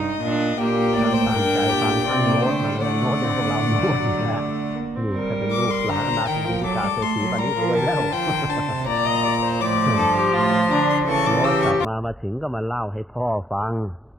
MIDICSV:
0, 0, Header, 1, 5, 480
1, 0, Start_track
1, 0, Key_signature, -2, "minor"
1, 0, Tempo, 739827
1, 375, Time_signature, 3, 2, 24, 8
1, 1338, Tempo, 763359
1, 4218, Tempo, 738007
1, 7604, End_track
2, 0, Start_track
2, 0, Title_t, "Violin"
2, 0, Program_c, 0, 40
2, 0, Note_on_c, 0, 75, 77
2, 373, Note_on_c, 0, 79, 98
2, 382, Note_off_c, 0, 75, 0
2, 1810, Note_off_c, 0, 79, 0
2, 1813, Note_on_c, 0, 78, 85
2, 3003, Note_off_c, 0, 78, 0
2, 3506, Note_on_c, 0, 86, 85
2, 3628, Note_on_c, 0, 84, 87
2, 3637, Note_off_c, 0, 86, 0
2, 3746, Note_on_c, 0, 82, 100
2, 3755, Note_off_c, 0, 84, 0
2, 3986, Note_on_c, 0, 79, 85
2, 3995, Note_off_c, 0, 82, 0
2, 4213, Note_off_c, 0, 79, 0
2, 4217, Note_on_c, 0, 86, 95
2, 4464, Note_on_c, 0, 84, 83
2, 4473, Note_off_c, 0, 86, 0
2, 4701, Note_on_c, 0, 82, 94
2, 4711, Note_off_c, 0, 84, 0
2, 4938, Note_off_c, 0, 82, 0
2, 4942, Note_on_c, 0, 81, 95
2, 5179, Note_on_c, 0, 79, 104
2, 5189, Note_off_c, 0, 81, 0
2, 5422, Note_on_c, 0, 81, 88
2, 5432, Note_off_c, 0, 79, 0
2, 5662, Note_off_c, 0, 81, 0
2, 5666, Note_on_c, 0, 82, 108
2, 6148, Note_on_c, 0, 86, 90
2, 6157, Note_off_c, 0, 82, 0
2, 6623, Note_off_c, 0, 86, 0
2, 6626, Note_on_c, 0, 81, 92
2, 6863, Note_on_c, 0, 82, 85
2, 6873, Note_off_c, 0, 81, 0
2, 6982, Note_off_c, 0, 82, 0
2, 6986, Note_on_c, 0, 84, 78
2, 7033, Note_off_c, 0, 84, 0
2, 7103, Note_on_c, 0, 85, 99
2, 7222, Note_on_c, 0, 86, 90
2, 7232, Note_off_c, 0, 85, 0
2, 7337, Note_on_c, 0, 88, 86
2, 7347, Note_off_c, 0, 86, 0
2, 7450, Note_off_c, 0, 88, 0
2, 7454, Note_on_c, 0, 85, 83
2, 7503, Note_off_c, 0, 85, 0
2, 7580, Note_on_c, 0, 86, 94
2, 7604, Note_off_c, 0, 86, 0
2, 7604, End_track
3, 0, Start_track
3, 0, Title_t, "Violin"
3, 0, Program_c, 1, 40
3, 371, Note_on_c, 1, 67, 83
3, 606, Note_on_c, 1, 74, 85
3, 616, Note_off_c, 1, 67, 0
3, 728, Note_on_c, 1, 72, 84
3, 737, Note_off_c, 1, 74, 0
3, 848, Note_off_c, 1, 72, 0
3, 852, Note_on_c, 1, 70, 94
3, 1096, Note_on_c, 1, 67, 83
3, 1106, Note_off_c, 1, 70, 0
3, 1324, Note_off_c, 1, 67, 0
3, 1328, Note_on_c, 1, 74, 89
3, 1566, Note_on_c, 1, 72, 77
3, 1576, Note_off_c, 1, 74, 0
3, 1808, Note_on_c, 1, 74, 72
3, 1817, Note_off_c, 1, 72, 0
3, 3024, Note_off_c, 1, 74, 0
3, 3270, Note_on_c, 1, 70, 71
3, 3745, Note_on_c, 1, 72, 77
3, 3754, Note_off_c, 1, 70, 0
3, 3982, Note_off_c, 1, 72, 0
3, 3987, Note_on_c, 1, 70, 66
3, 4215, Note_off_c, 1, 70, 0
3, 4219, Note_on_c, 1, 69, 67
3, 4692, Note_off_c, 1, 69, 0
3, 4703, Note_on_c, 1, 70, 78
3, 5176, Note_off_c, 1, 70, 0
3, 5179, Note_on_c, 1, 72, 81
3, 5655, Note_off_c, 1, 72, 0
3, 5668, Note_on_c, 1, 74, 81
3, 5788, Note_on_c, 1, 75, 82
3, 5798, Note_off_c, 1, 74, 0
3, 5905, Note_off_c, 1, 75, 0
3, 5909, Note_on_c, 1, 74, 78
3, 5956, Note_off_c, 1, 74, 0
3, 6022, Note_on_c, 1, 72, 76
3, 6145, Note_on_c, 1, 74, 80
3, 6155, Note_off_c, 1, 72, 0
3, 6374, Note_off_c, 1, 74, 0
3, 6378, Note_on_c, 1, 69, 97
3, 6498, Note_off_c, 1, 69, 0
3, 6502, Note_on_c, 1, 67, 93
3, 6620, Note_on_c, 1, 65, 107
3, 6630, Note_off_c, 1, 67, 0
3, 6859, Note_off_c, 1, 65, 0
3, 6863, Note_on_c, 1, 62, 95
3, 7095, Note_off_c, 1, 62, 0
3, 7099, Note_on_c, 1, 69, 95
3, 7339, Note_on_c, 1, 67, 104
3, 7349, Note_off_c, 1, 69, 0
3, 7572, Note_on_c, 1, 65, 98
3, 7582, Note_off_c, 1, 67, 0
3, 7604, Note_off_c, 1, 65, 0
3, 7604, End_track
4, 0, Start_track
4, 0, Title_t, "Viola"
4, 0, Program_c, 2, 41
4, 0, Note_on_c, 2, 63, 78
4, 136, Note_off_c, 2, 63, 0
4, 147, Note_on_c, 2, 62, 89
4, 375, Note_off_c, 2, 62, 0
4, 382, Note_on_c, 2, 58, 77
4, 846, Note_off_c, 2, 58, 0
4, 859, Note_on_c, 2, 62, 81
4, 1331, Note_off_c, 2, 62, 0
4, 1343, Note_on_c, 2, 60, 69
4, 1460, Note_on_c, 2, 58, 74
4, 1470, Note_off_c, 2, 60, 0
4, 1581, Note_on_c, 2, 57, 70
4, 1590, Note_off_c, 2, 58, 0
4, 1695, Note_off_c, 2, 57, 0
4, 1699, Note_on_c, 2, 55, 58
4, 1813, Note_off_c, 2, 55, 0
4, 1816, Note_on_c, 2, 57, 66
4, 2059, Note_on_c, 2, 60, 59
4, 2068, Note_off_c, 2, 57, 0
4, 2179, Note_on_c, 2, 58, 55
4, 2188, Note_off_c, 2, 60, 0
4, 2293, Note_off_c, 2, 58, 0
4, 2296, Note_on_c, 2, 57, 59
4, 2420, Note_on_c, 2, 55, 60
4, 2430, Note_off_c, 2, 57, 0
4, 2539, Note_off_c, 2, 55, 0
4, 2543, Note_on_c, 2, 54, 59
4, 2666, Note_on_c, 2, 55, 53
4, 2675, Note_off_c, 2, 54, 0
4, 2785, Note_on_c, 2, 57, 57
4, 2795, Note_off_c, 2, 55, 0
4, 3027, Note_on_c, 2, 58, 58
4, 3036, Note_off_c, 2, 57, 0
4, 3155, Note_on_c, 2, 60, 58
4, 3165, Note_off_c, 2, 58, 0
4, 3271, Note_off_c, 2, 60, 0
4, 6145, Note_on_c, 2, 53, 90
4, 7107, Note_on_c, 2, 52, 91
4, 7117, Note_off_c, 2, 53, 0
4, 7577, Note_off_c, 2, 52, 0
4, 7581, Note_on_c, 2, 53, 95
4, 7604, Note_off_c, 2, 53, 0
4, 7604, End_track
5, 0, Start_track
5, 0, Title_t, "Cello"
5, 0, Program_c, 3, 42
5, 0, Note_on_c, 3, 43, 78
5, 132, Note_off_c, 3, 43, 0
5, 139, Note_on_c, 3, 46, 80
5, 371, Note_off_c, 3, 46, 0
5, 377, Note_on_c, 3, 46, 88
5, 615, Note_on_c, 3, 45, 78
5, 625, Note_off_c, 3, 46, 0
5, 856, Note_on_c, 3, 43, 73
5, 865, Note_off_c, 3, 45, 0
5, 1099, Note_on_c, 3, 46, 69
5, 1109, Note_off_c, 3, 43, 0
5, 1335, Note_on_c, 3, 48, 81
5, 1344, Note_off_c, 3, 46, 0
5, 1571, Note_off_c, 3, 48, 0
5, 1574, Note_on_c, 3, 50, 77
5, 1809, Note_off_c, 3, 50, 0
5, 1816, Note_on_c, 3, 50, 74
5, 3004, Note_off_c, 3, 50, 0
5, 3270, Note_on_c, 3, 55, 79
5, 3744, Note_on_c, 3, 50, 71
5, 3753, Note_off_c, 3, 55, 0
5, 3976, Note_off_c, 3, 50, 0
5, 3979, Note_on_c, 3, 51, 69
5, 4096, Note_on_c, 3, 53, 76
5, 4106, Note_off_c, 3, 51, 0
5, 4211, Note_off_c, 3, 53, 0
5, 4214, Note_on_c, 3, 54, 79
5, 4263, Note_off_c, 3, 54, 0
5, 4335, Note_on_c, 3, 55, 75
5, 4384, Note_off_c, 3, 55, 0
5, 4455, Note_on_c, 3, 57, 71
5, 4574, Note_off_c, 3, 57, 0
5, 4578, Note_on_c, 3, 54, 75
5, 4694, Note_off_c, 3, 54, 0
5, 4698, Note_on_c, 3, 55, 81
5, 4747, Note_off_c, 3, 55, 0
5, 4820, Note_on_c, 3, 53, 81
5, 4938, Note_on_c, 3, 51, 74
5, 4947, Note_off_c, 3, 53, 0
5, 5057, Note_off_c, 3, 51, 0
5, 5061, Note_on_c, 3, 50, 69
5, 5178, Note_on_c, 3, 53, 78
5, 5187, Note_off_c, 3, 50, 0
5, 5304, Note_on_c, 3, 51, 80
5, 5314, Note_off_c, 3, 53, 0
5, 5419, Note_off_c, 3, 51, 0
5, 5423, Note_on_c, 3, 50, 71
5, 5541, Note_on_c, 3, 48, 78
5, 5551, Note_off_c, 3, 50, 0
5, 5664, Note_on_c, 3, 46, 89
5, 5674, Note_off_c, 3, 48, 0
5, 6146, Note_on_c, 3, 45, 86
5, 6156, Note_off_c, 3, 46, 0
5, 6383, Note_on_c, 3, 43, 86
5, 6393, Note_off_c, 3, 45, 0
5, 6621, Note_off_c, 3, 43, 0
5, 6625, Note_on_c, 3, 45, 88
5, 6859, Note_off_c, 3, 45, 0
5, 6867, Note_on_c, 3, 50, 86
5, 7096, Note_off_c, 3, 50, 0
5, 7100, Note_on_c, 3, 49, 92
5, 7568, Note_off_c, 3, 49, 0
5, 7582, Note_on_c, 3, 41, 93
5, 7604, Note_off_c, 3, 41, 0
5, 7604, End_track
0, 0, End_of_file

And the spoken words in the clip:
ทั้งตั้งใจฟังทั้งโน้ตมาเลย โน้ตอย่างพวกเราโน้ตนี่แหละนี่ถ้าเป็นลูกหลานอนาถบินติกาเศรษฐีปันนี้รวยแล้วโน้ตกลับมามาถึงก็มาเล่าให้พ่อฟัง